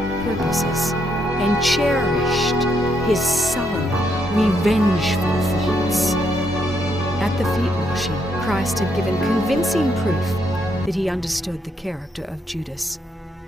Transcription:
0.00 0.34 G1 medium
0.00 0.33 G2 medium
0.00 0.34 G2 medium
0.00 0.38 G3 medium
0.00 0.20 B3 medium
0.00 0.23 B3 medium
0.00 0.34 B3 medium
0.00 0.33 D4 medium
0.00 0.35 D4 soft
0.00 0.37 D4 medium
0.00 1.28 E4 medium
0.00 0.20 G4 medium
0.00 0.33 B4 medium
0.00 0.35 B4 medium
0.00 0.64 B4 medium
0.00 1.25 B4 medium
0.00 0.34 G5 medium
0.20 3.86 E2 medium
0.25 3.88 B3 medium
0.29 3.81 F#4 medium
0.34 3.86 F#4 medium
0.34 3.74 F#4 medium
0.34 3.92 G#4 medium
0.34 3.87 G#4 medium
0.38 3.87 E1 medium
0.38 3.88 E2 medium
0.38 0.83 G#3 medium
0.38 3.87 B4 medium
0.38 3.68 G#5 medium
0.84 1.28 A3 medium
1.26 3.04 B3 medium
1.26 1.70 F#4 medium
1.26 2.99 B4 medium
1.71 2.14 G#4 medium
2.15 3.87 B3 medium
2.15 3.88 F#4 soft
2.15 3.01 G#4 medium
2.15 3.88 G#4 medium
3.02 3.90 G#3 medium
3.02 3.92 E4 medium
3.02 3.90 E5 medium
3.74 7.23 F#2 medium
3.78 7.40 D4 medium
3.82 7.33 F#4 medium
3.87 7.38 F#3 medium
3.87 7.77 A3 medium
3.87 7.39 D4 loud
3.87 4.74 D5 medium
3.91 7.39 F#1 medium
3.91 5.19 F#2 medium
3.91 7.39 F#2 medium
3.91 7.40 F#2 medium
3.91 5.63 A3 medium
3.91 4.07 F#4 medium
3.91 4.32 F#4 medium
3.91 4.08 D5 medium
3.91 4.02 A5 medium
4.34 4.51 F#4 medium
4.34 4.79 A4 medium
4.34 4.52 D5 medium
4.34 4.44 A5 medium
4.78 4.95 F#4 medium
4.78 5.23 G#4 medium
4.78 4.95 D5 medium
4.78 5.64 E5 medium
4.78 4.89 A5 medium
5.22 5.38 F#4 medium
5.22 6.55 F#4 medium
5.22 5.40 D5 medium
5.22 5.34 A5 medium
5.65 6.10 G#3 medium
5.65 7.40 A3 medium
5.65 7.39 D4 medium
5.65 5.82 F#4 medium
5.65 7.39 F#4 medium
5.65 7.42 D5 medium
5.65 5.83 D5 medium
5.65 5.78 A5 medium
6.11 6.55 F#3 medium
6.11 6.27 F#4 medium
6.11 6.27 D5 medium
6.11 6.22 A5 medium
6.54 7.43 B3 medium
6.54 6.70 F#4 medium
6.54 6.99 A4 medium
6.54 6.71 D5 medium
6.54 6.65 A5 medium
6.99 7.15 F#4 medium
6.99 7.44 G#4 medium
6.99 7.15 D5 medium
6.99 7.10 A5 medium
7.25 10.78 F#2 medium
7.29 10.86 C#4 medium
7.34 10.86 F#4 medium
7.38 10.86 A4 medium
7.43 10.86 F#1 medium
7.43 10.86 F#2 medium
7.43 10.78 A3 medium
7.43 7.87 A3 medium
7.43 10.78 C#4 medium
7.43 10.86 F#4 medium
7.43 7.60 F#4 medium
7.43 8.30 C#5 medium
7.43 7.60 C#5 medium
7.43 7.54 A5 medium
7.88 8.31 A3 medium
7.88 8.04 F#4 medium
7.88 8.04 C#5 medium
7.88 7.99 A5 medium
8.31 8.76 B3 medium
8.31 8.49 F#4 medium
8.31 9.18 B4 medium
8.31 8.48 C#5 medium
8.31 8.42 A5 medium
8.75 10.07 A3 medium
8.75 8.91 F#4 medium
8.75 8.92 C#5 medium
8.75 8.85 A5 medium
9.18 10.86 C#4 soft
9.18 9.35 F#4 medium
9.18 10.86 F#4 soft
9.18 10.86 A4 medium
9.18 10.06 C#5 medium
9.18 9.37 C#5 medium
9.18 9.28 A5 medium
9.62 9.79 F#4 medium
9.62 9.80 C#5 medium
9.62 9.72 A5 medium
10.05 10.52 A3 medium
10.05 10.23 F#4 medium
10.05 10.86 C#5 medium
10.05 10.15 A5 medium
10.10 10.26 C#5 medium
10.51 10.86 F#3 medium
10.51 10.68 F#4 medium
10.51 10.70 C#5 medium
10.51 10.62 A5 medium
10.80 10.86 F#2 medium

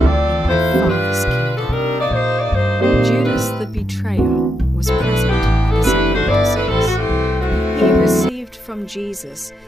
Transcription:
0.03 0.43 D2 medium
0.03 0.46 C4 medium
0.03 0.46 F4 medium
0.03 0.46 A4 medium
0.03 0.46 D5 loud
0.45 0.85 E2 medium
0.45 0.85 C5 medium
0.49 0.86 A3 medium
0.49 0.86 E4 medium
0.49 0.85 F4 medium
0.72 0.85 F3 medium
0.72 0.85 G3 medium
0.72 0.85 B3 medium
0.72 0.85 D4 medium
0.72 0.86 G4 medium
0.86 1.26 G2 medium
0.86 1.53 G3 medium
0.86 1.53 D4 medium
0.86 1.53 B4 medium
0.90 1.53 F4 medium
1.27 1.68 B2 medium
1.57 1.70 F3 medium
1.57 1.70 B3 medium
1.57 1.69 D4 medium
1.57 1.69 A4 medium
1.69 2.09 C3 medium
1.69 1.98 G3 medium
1.69 1.98 D4 medium
1.69 1.99 D#4 medium
1.69 1.98 A#4 medium
2.00 2.11 A#3 medium
2.00 2.11 D#4 medium
2.00 2.11 G4 medium
2.00 2.12 D5 medium
2.11 2.51 A#2 medium
2.11 2.39 A#3 medium
2.11 2.38 D#4 medium
2.11 2.39 G4 medium
2.11 2.40 C5 medium
2.39 2.53 A#3 medium
2.39 2.53 D#4 medium
2.39 2.53 G4 medium
2.39 2.53 D5 medium
2.52 2.92 G2 medium
2.52 2.81 A#3 medium
2.52 2.81 D#4 medium
2.52 2.81 G4 medium
2.52 2.81 C5 medium
2.80 3.33 D#3 medium
2.80 3.33 A#3 medium
2.80 3.20 A#3 medium
2.80 3.33 C4 medium
2.80 3.20 D#4 medium
2.80 3.33 G4 medium
2.80 3.20 G4 medium
2.80 3.20 C5 medium
2.80 3.33 D5 medium
2.93 3.34 A#2 medium
3.24 3.62 G3 medium
3.24 3.62 C4 medium
3.24 3.62 E4 medium
3.24 3.62 B4 medium
3.35 3.76 A2 medium
3.77 4.17 G2 medium
4.17 4.59 D2 medium
4.17 4.43 E3 medium
4.17 4.43 B3 medium
4.17 4.43 C4 medium
4.17 4.43 D4 medium
4.17 4.43 F#4 medium
4.60 5.00 C2 medium
4.87 5.01 F#3 medium
4.87 5.01 C4 medium
4.87 5.00 E4 medium
4.87 5.00 A4 medium
5.01 5.42 B1 medium
5.01 5.29 A3 medium
5.01 5.27 D4 medium
5.01 5.29 E4 medium
5.01 5.29 B4 loud
5.28 5.68 E3 medium
5.28 5.68 B3 medium
5.28 5.68 D4 medium
5.28 5.68 G4 medium
5.43 5.83 A1 medium
5.70 5.85 E3 medium
5.70 5.85 B3 medium
5.70 5.84 D4 medium
5.70 5.85 A4 medium
5.84 6.25 F#1 medium
5.84 6.10 E3 medium
5.84 6.10 A3 medium
5.84 6.11 A3 medium
5.84 6.11 B3 soft
5.84 6.11 D4 medium
5.84 6.10 D4 soft
5.84 6.11 E4 medium
5.84 6.11 G4 medium
5.84 6.11 B4 loud
6.15 6.28 A3 medium
6.15 6.28 D4 medium
6.15 6.28 F#4 medium
6.15 6.28 C5 medium
6.26 6.67 G1 medium
6.26 6.56 B3 medium
6.26 6.56 E4 medium
6.26 6.56 A4 medium
6.26 6.56 D5 loud
6.56 6.68 A3 medium
6.56 6.69 D4 medium
6.56 6.68 E4 medium
6.56 6.69 B4 medium
6.68 7.09 A1 medium
6.68 6.87 G3 medium
6.68 6.88 C4 medium
6.68 6.87 E4 medium
6.68 6.87 A4 loud
6.88 6.97 F#4 medium
6.97 7.39 E3 medium
6.97 7.39 A3 medium
6.97 7.39 C4 medium
6.97 7.39 G4 medium
7.10 7.50 C2 medium
7.41 8.19 E3 medium
7.41 8.19 A3 medium
7.41 8.19 C4 medium
7.41 8.19 F#4 medium
7.52 7.92 D2 medium
7.80 8.29 D3 medium
7.80 8.29 F#3 medium
7.80 8.29 A3 medium
7.80 8.29 C4 medium
7.80 8.29 E4 medium
7.94 8.29 E2 medium
8.21 8.29 F#3 medium
8.21 8.29 C4 medium
8.21 8.29 E4 medium
8.21 8.29 A4 medium

